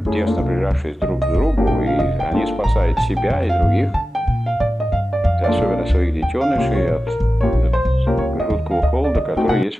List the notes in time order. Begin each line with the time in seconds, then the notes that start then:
0.05 F2 A3 C#4 E4 G#4
0.27 A#3 D4 F4 A4
0.38 C2
0.71 D2
1.02 C2 D#5
1.22 D#5
1.34 G1
1.57 A#3 D4 D#4 G4
1.67 A#1 G5
1.87 F5
1.99 F1 D#5
2.20 G5, muted upright bass stroke
2.32 G1 A#3 D4 F4 A4
2.64 A1 A#5
2.97 A#1 A5
3.17 G5
3.30 F2
3.49 F5
3.62 G2
3.94 D3 A5
4.15 G5
4.27 A#2
4.46 F5
4.60 A2 D5
4.80 D#5
4.92 G2 F5
5.13 D5
5.24 F2 F5
5.44 A#3 D5
5.48 D4 F4 A4
5.57 A#1
5.89 D2
6.22 D#2 G5
6.41 F5
6.56 C2 A#3 C#4 F4 G4
6.75 C#5
6.88 A#1
7.07 A#4
7.20 A1
7.41 A#3 C#4 F4 G4 C#5
7.53 A#1
7.73 C5
7.85 C2
8.06 A#3 C#4 F4 G4 A#4
8.17 C#2 C#5
8.39 D#5, muted upright bass stroke
8.50 D#2
8.71 F5
8.82 D2 D#5
9.04 D5
9.15 D3 D#5
9.36 A3 C4 D#4 F#4 G5, muted upright bass stroke
9.48 C3 F#5